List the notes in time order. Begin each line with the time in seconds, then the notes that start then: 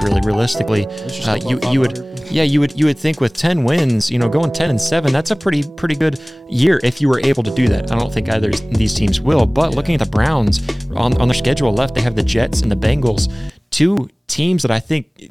Already playing: E1 E3 G3 B3 E4 G4 B4 A5
0.01 closed hi-hat
0.06 closed hi-hat
0.11 E1 G5, kick
0.23 closed hi-hat
0.33 F#5
0.54 E3 E4 G4 B4 E5
0.74 F#3 F#4 A4, closed hi-hat
0.79 C#5
0.98 closed hi-hat
1.09 closed hi-hat
1.41 closed hi-hat
1.62 snare
1.84 closed hi-hat
1.95 closed hi-hat
2.17 closed hi-hat
2.49 closed hi-hat
2.70 closed hi-hat
2.82 closed hi-hat
3.13 closed hi-hat
3.35 closed hi-hat
3.68 closed hi-hat
3.78 snare
3.90 closed hi-hat
4.20 E3 E4 G4, closed hi-hat
4.24 B4
4.43 closed hi-hat
4.54 closed hi-hat
4.86 closed hi-hat
5.08 snare
5.29 closed hi-hat
5.41 closed hi-hat
5.62 closed hi-hat
5.94 closed hi-hat
6.16 closed hi-hat
6.27 closed hi-hat
6.59 closed hi-hat
6.80 closed hi-hat
6.86 closed hi-hat
6.92 closed hi-hat
6.97 closed hi-hat
7.13 closed hi-hat
7.23 snare
7.35 closed hi-hat
7.44 E3 E4 G4 B4, open hi-hat
7.64 F#1 F#3 F#4 A4, kick, closed hi-hat
7.69 C#5
7.88 closed hi-hat
8.00 closed hi-hat
8.21 F#2
8.31 closed hi-hat
8.48 F#1
8.53 snare
8.75 F#1, kick, closed hi-hat
8.86 closed hi-hat
8.96 A1
9.08 F#1, kick, closed hi-hat
9.29 F#2
9.39 F#1, kick, closed hi-hat
9.61 closed hi-hat
9.72 closed hi-hat
10.04 closed hi-hat
10.16 E1, kick
10.26 closed hi-hat
10.47 F#1, kick
10.59 closed hi-hat
10.69 snare
10.80 closed hi-hat
10.90 F#2
11.02 F#1
11.10 E1 E3 E4 G4, kick, closed hi-hat
11.15 B4
11.34 closed hi-hat
11.45 closed hi-hat
11.77 closed hi-hat
11.98 snare
12.20 B1, kick, closed hi-hat
12.31 closed hi-hat
12.42 E1
12.53 B1, kick, closed hi-hat
12.85 E1, kick, closed hi-hat
13.06 closed hi-hat
13.18 D1, kick, closed hi-hat
13.39 G1